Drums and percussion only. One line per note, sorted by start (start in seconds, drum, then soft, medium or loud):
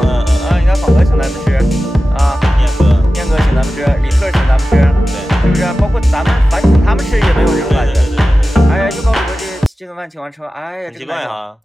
0.03 kick loud
0.27 open hi-hat medium
0.51 kick loud
0.75 open hi-hat medium
0.99 kick loud
1.23 open hi-hat medium
1.47 kick loud
1.60 open hi-hat soft
1.71 open hi-hat medium
1.95 kick loud
2.19 open hi-hat medium
2.43 kick loud
2.43 clap medium
2.67 open hi-hat medium
2.91 kick loud
3.15 open hi-hat medium
3.39 kick loud
3.39 clap medium
3.63 open hi-hat medium
3.87 kick loud
4.11 open hi-hat medium
4.35 kick loud
4.35 clap medium
4.59 open hi-hat medium
4.83 kick loud
5.07 open hi-hat medium
5.31 kick loud
5.31 clap medium
5.55 open hi-hat medium
5.79 kick loud
6.03 open hi-hat medium
6.27 kick loud
6.27 clap medium
6.51 open hi-hat medium
6.75 kick loud
6.99 open hi-hat medium
7.23 kick loud
7.23 clap medium
7.47 open hi-hat medium
7.71 kick loud
7.95 open hi-hat medium
8.19 kick loud
8.19 clap medium
8.43 open hi-hat medium
8.91 open hi-hat medium
9.15 clap medium
9.28 open hi-hat soft
9.39 open hi-hat medium
9.63 kick loud